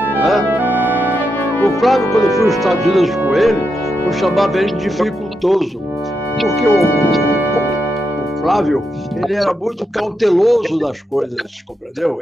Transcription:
Already playing: A5
0.00 C#2 E3 A3 E4
0.14 G5
0.28 F#5
0.43 E5
0.59 B1 B3 D4 F#5
0.89 C#4
1.19 A1 D5
1.35 C#5
1.51 B4
1.67 A4
1.81 G1 D3 B3 G4 B4
2.12 G3
2.43 A1 F#3 A3 F#4
2.74 E3 C#5
3.07 D2 F#3 A3 F#4 C#5
3.75 D5
5.79 D2 D3 D4 D5 F#5

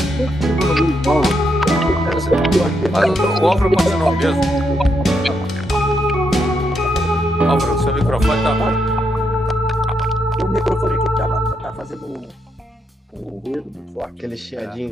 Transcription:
Already playing: D2
0.41 B3 E4 G#4, snare
0.58 C#2 F#4, kick, ride
0.63 G#4
1.04 F#4, ride
1.24 D2 G#4, kick, snare, hi-hat pedal, ride
1.67 D2 E3 B3 D4 E4 G#4, snare, ride
1.87 E2, kick
2.08 D2
2.30 B1 E3 B3
2.34 D4 G#4
2.52 F#2, kick, snare, hi-hat pedal, ride
2.95 ride
3.15 G#2 G#4, kick, ride
3.58 F#4, kick
3.79 E2 E4, kick, snare, hi-hat pedal, ride
4.22 C#4, ride
4.42 D2, kick, snare, ride
4.85 kick
5.05 F#2 B3 D4 A4 C#5, kick, snare, hi-hat pedal, ride
5.49 ride
5.69 C#2 G#4, kick, ride
6.14 F#4
6.32 D2 B3 E4 F#4 G#4, kick, snare, hi-hat pedal, ride
6.53 C#2
6.75 B1 G#4, ride
6.96 E2, kick, ride
7.40 E3 B3 D4 G#4
7.59 B1, hi-hat pedal
7.80 mid tom
8.01 mid tom
8.20 A1 A3, kick, crash
8.24 E4 A4
8.32 C#5

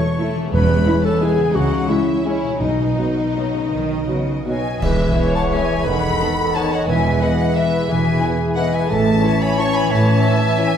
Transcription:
Already playing: E3 A3 E4 C#5 E5 C#6
0.18 A3 E4
0.35 E3
0.39 G#3
0.44 E4
0.48 E1 E2 B3 E5
0.53 E2 B4 B5
0.85 G#3 C#4 E4
1.05 A4 A5
1.20 G#3 B3 E4 G#4 G#5
1.37 C#3
1.41 G#3
1.46 E4 E5
1.54 C#2 C#3 D#4 F#4 F#5
1.89 G#3 C#4 E4 E5
2.25 G#3 C#4 E4 C#5
2.43 B2
2.48 B3
2.52 F#4
2.57 B1 B2 D#4 B4
2.62 D#5
2.97 B2 F#3 B3 F#4
3.36 F#3 B3 F#4
3.53 C#3
3.71 B1 D#3
4.08 C#3 F#3 B3 F#4
4.46 B2 F#3 B3 F#4 D#5 G#5
4.81 E1 E2 E3 G#4 B4 E5, concert bass drum, crash
4.90 E4
4.98 G#4
5.07 B4
5.15 G#3 B3 G#4 C#5
5.25 G#5
5.34 F#5 A5 B5
5.52 G#3 B3 G#4 E5 G#5
5.69 G#4
5.78 B3
5.85 E1 E2 D#3 E3 A4 B4 F#5 B5
5.94 D#4
6.03 A4
6.10 B4
6.19 D#3 B3 D#4 A4 D#5
6.29 A5
6.38 B5
6.47 A5
6.54 D#3 B3 D#4 A4 C#5 D#5 F#5 A5
6.63 B4
6.72 A4 D#5 F#5
6.80 B3
6.87 E1 E2 E3 B4 E5 G#5
6.97 E4
7.05 G#4
7.14 B4
7.21 E3 B3 E4 B4 D#5 E5 F#5
7.30 G#5
7.39 B5
7.55 E3 B3 E4 B4 E5
7.64 B4
7.74 G#4
7.82 B3
7.89 E1 E2 E3 G#4 E5 G#5
7.97 E4
8.05 G#4
8.15 B4
8.20 E3 B3 E4 B4 E5
8.33 G#5
8.41 B5
8.50 G#5
8.55 E3 B3 E4 B4 D#5 E5 F#5
8.73 G#4 E5 G#5
8.83 B3
8.89 A1 A2 E3 A4 C#5 E5 A5
8.98 C#4
9.07 E4
9.15 C#4
9.23 E3 C#4 E4 C#5
9.33 E5
9.41 C#5 G#5 B5
9.50 E5
9.57 E3 C#4 E4 C#5 A5 C#6
9.67 E4
9.75 C#4 G#5 B5
9.82 E3
9.90 A1 A2 E5 A5
10.06 E4
10.14 C#4
10.24 E3 C#4 E4 C#5 E5
10.33 E5
10.42 C#5
10.50 E5
10.57 E3 C#4 E4 C#5 E5 G#5

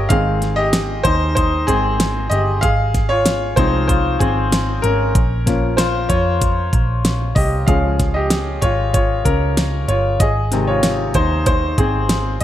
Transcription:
Already playing: C#4 F4 G4 A#4 C#5 D#5
0.09 G#1 D#3 G#3 C4 G#4 F5, kick, closed hi-hat
0.42 snare, closed hi-hat
0.56 G4 D#5
0.73 snare, closed hi-hat
1.03 D#2 D#4 C5, kick, closed hi-hat
1.35 D#4 C5, kick, closed hi-hat
1.67 G#1 D#3 G#3 C4 G#4, kick, closed hi-hat
2.00 snare, closed hi-hat
2.30 G1 G4 D#5, closed hi-hat
2.61 G#1 G#4 F5, kick, closed hi-hat
2.94 kick, snare, closed hi-hat
3.09 F4 C#5
3.26 snare, closed hi-hat
3.56 C2 F3 G#3 C4 D#4 C5, kick, closed hi-hat
3.87 F4 C5, kick, closed hi-hat
4.19 G#1 C4 G#4, kick, closed hi-hat
4.52 snare, closed hi-hat
4.82 G#1 C#4 A#4, closed hi-hat
5.15 A#1, kick, closed hi-hat
5.46 F3 A#3 C#4, kick, snare, closed hi-hat
5.77 F4 C5, snare, closed hi-hat
6.09 F2 F4 C#5, kick, closed hi-hat
6.42 kick, closed hi-hat
6.73 A#1, kick, closed hi-hat
7.05 snare, closed hi-hat
7.35 C2 G4 D#5, kick, open hi-hat
7.67 C#2 F3 G#3 C#4 G#4 F5, kick, closed hi-hat
7.99 kick, snare, closed hi-hat
8.14 G4 D#5
8.30 snare, closed hi-hat
8.62 G#1 F4 C#5, kick, closed hi-hat
8.94 F4 C#5, kick, closed hi-hat
9.25 C#2 C#4 A#4, kick, closed hi-hat
9.57 snare, closed hi-hat
9.88 G1 F4 C#5, closed hi-hat
10.20 G#1 G#4 D#5, kick, closed hi-hat
10.52 C3 D#3 G#3, snare, closed hi-hat
10.67 F4 C#5
10.83 snare, closed hi-hat
11.14 D#2 D#4 C5, kick, closed hi-hat
11.46 D#4 C5, kick, closed hi-hat
11.78 G#1 C4 G#4, kick, closed hi-hat
12.09 snare, closed hi-hat
12.41 D#5, closed hi-hat

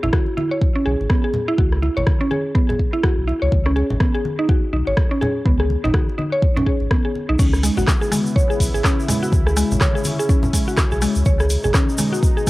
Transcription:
0.03 G#1 E4, low conga
0.13 F#4, kick, cross-stick, high conga
0.26 muted conga
0.37 E4, high conga
0.51 C#5
0.61 kick, muted conga
0.75 C#4
0.86 B1 G#4, high conga
1.00 G#1, muted conga
1.10 B3, kick, cross-stick
1.24 G#4
1.34 muted conga, low conga
1.48 E4
1.58 C#2 F#4, kick, high conga
1.72 cross-stick
1.82 E4, muted conga
1.97 G#1 C#5, low conga
2.07 kick, cross-stick, high conga
2.21 C#4, muted conga
2.31 G#4, high conga
2.55 B3, kick, muted conga
2.69 G#4, low conga
2.79 kick
2.93 E4, muted conga
3.03 F#4, kick, cross-stick, high conga
3.18 B1
3.27 E4, muted conga
3.42 C#2 C#5
3.52 C#2, kick, high conga
3.66 C#4, cross-stick
3.76 G#4, muted conga
3.90 G#1, low conga
4.00 B3, kick, cross-stick, high conga
4.14 G#4, muted conga
4.25 high conga
4.39 D#4
4.49 F#4, kick, muted conga
4.73 B1 D#4, high conga
4.87 G#1 C#5, muted conga
4.97 kick, cross-stick
5.11 C#4
5.21 G#4, muted conga, low conga
5.46 C#2 B3, kick, high conga
5.60 G#4, cross-stick
5.70 muted conga, high conga
5.84 G#1 D#4, low conga
5.94 F#4, kick, cross-stick, high conga
6.09 muted conga
6.18 D#4, high conga
6.32 C#5
6.42 kick, muted conga
6.56 C#4, low conga
6.66 G#4, kick
6.80 G#1, muted conga
6.91 B3, kick, cross-stick, high conga
7.05 G#4
7.15 muted conga, high conga
7.29 B1 D#4
7.39 C#2 C#3 B3 C#4 E4, kick, crash, high conga, shaker
7.53 cross-stick, shaker
7.63 G#3, open hi-hat, muted conga, shaker
7.77 G#1 F#4, low conga, shaker
7.88 kick, cross-stick, clap, high conga, shaker
8.01 G#4, muted conga, shaker
8.12 G#3, open hi-hat, high conga, shaker
8.26 shaker
8.36 C#5, kick, muted conga, shaker
8.50 G#4, shaker
8.60 B1, kick, open hi-hat, high conga, shaker
8.74 G#1 G#4, muted conga, shaker
8.84 C#4, kick, cross-stick, clap, shaker
9.00 shaker
9.08 G#3, open hi-hat, muted conga, low conga, shaker
9.23 F#4, shaker
9.32 C#2 C#4, kick, high conga, shaker
9.47 G#4, cross-stick, shaker
9.57 G#3, open hi-hat, muted conga, shaker
9.71 G#1, low conga, shaker
9.81 C#5, kick, cross-stick, clap, high conga, shaker
9.95 G#4, muted conga, shaker
10.04 open hi-hat, high conga, shaker
10.19 G#4, shaker
10.29 C#4, kick, muted conga, shaker
10.43 low conga, shaker
10.53 G#3, kick, open hi-hat, shaker
10.67 F#4, muted conga, shaker
10.77 kick, cross-stick, clap, high conga, shaker
10.92 B1 G#4, shaker
11.02 G#3, open hi-hat, muted conga, shaker
11.15 C#2, shaker
11.25 C#2 B2 G#3 D#4 C#5, kick, high conga, shaker
11.40 G#4, cross-stick, shaker
11.50 open hi-hat, muted conga, shaker
11.64 G#1 G#4, low conga, shaker
11.74 C#4, kick, cross-stick, clap, high conga, shaker
11.89 muted conga, shaker
11.98 G#3, open hi-hat, high conga, shaker
12.13 F#4, shaker
12.23 kick, muted conga, shaker
12.37 G#4, shaker

